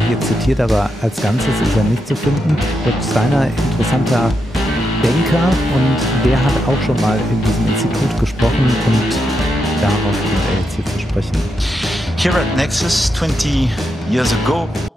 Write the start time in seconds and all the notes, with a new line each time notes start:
0.09 A1 A2 E3
0.20 A1 A2 E3, snare, open hi-hat
0.32 A1 A2 E3
0.45 kick
0.69 kick, snare, open hi-hat
1.17 snare, open hi-hat
1.28 muted overdriven electric guitar stroke, muted picked electric bass stroke
1.39 A1 A2 E3 A3
1.63 G1 G2 D3, kick, snare, open hi-hat
1.75 A1 A2 E3
1.87 muted overdriven electric guitar stroke, muted picked electric bass stroke
1.98 muted overdriven electric guitar stroke, muted picked electric bass stroke
2.12 muted overdriven electric guitar stroke, muted picked electric bass stroke, snare
2.23 A1 A2 E3
2.36 muted overdriven electric guitar stroke, muted picked electric bass stroke, mid tom
2.49 floor tom
2.59 A1 A2 E3, kick, snare, crash
2.72 A1 A2 E3
2.83 G1 G2 D3
2.95 A1 A2 E3
3.07 A1 A2 E3, snare, open hi-hat
3.19 A1 A2 E3
3.32 A1 A2 E3
3.57 A1 A2 E3, kick, snare, open hi-hat
3.80 A1 A2 E3
3.94 A1 A2 E3
4.06 A1 A2 E3, snare, open hi-hat
4.18 A1 A2 E3
4.31 kick
4.55 C2 C3 G3, kick, snare, open hi-hat
4.66 D2 D3 A3
4.77 A1 A2 E3 A3
5.02 C2 C3 G3, snare, open hi-hat
5.14 A1 A2 E3
5.27 C2 C3 G3 C4
5.51 D2 D3 A3 D4, kick, snare, open hi-hat
5.75 D#2 D#3 A#3 D#4
5.99 A1 A2 E3 A3, snare, open hi-hat
6.25 G1 G2 D3, kick
6.36 A1 A2 E3
6.47 A1 A2 E3, kick, snare, open hi-hat
6.60 A1 A2 E3
6.70 G1 G2 D3
6.83 A1 A2 E3
6.95 A1 A2 E3, snare, open hi-hat
7.08 A1 A2 E3
7.18 A1 A2 E3
7.43 A1 A2 E3, kick, snare, open hi-hat
7.67 A1 A2 E3
7.80 A1 A2 E3
7.91 A1 A2 E3, open hi-hat
7.95 snare
8.03 A1 A2 E3
8.18 kick
8.40 C2 C3 G3, kick, snare
8.51 D2 D3 A3
8.64 A1 A2 E3 A3
8.68 snare
8.80 snare
8.89 C2 C3 G3, snare
9.00 A1 A2 E3
9.12 C2 C3 G3 C4, snare
9.28 snare
9.38 D2 D3 A3 D4, kick, snare
9.61 D#2 D#3 A#3 D#4, snare
9.77 snare
9.86 A1 A2 E3 A3, snare
10.09 G1 G2 D3, snare
10.21 A1 A2 E3
10.25 snare
10.33 A1 A2 E3 A3 C#4 E4, kick, floor tom, crash
10.37 snare
10.59 A1, floor tom
10.85 A1, snare, floor tom
11.09 A1, kick, floor tom
11.34 G1, kick, snare, floor tom
11.58 kick, floor tom
11.81 A1, snare, floor tom
12.06 E2, floor tom
12.30 A1 A2 E3 A3 C#4 E4, kick, snare, floor tom
12.55 A1, floor tom
12.80 A1, snare, floor tom
13.04 kick, floor tom
13.29 A1, kick, snare, floor tom
13.53 A1, kick, floor tom
13.77 E2, snare, floor tom
14.02 floor tom
14.24 A1 A2 E3 A3 C#4 E4, kick, snare, floor tom
14.50 A1, floor tom
14.74 A1, snare, floor tom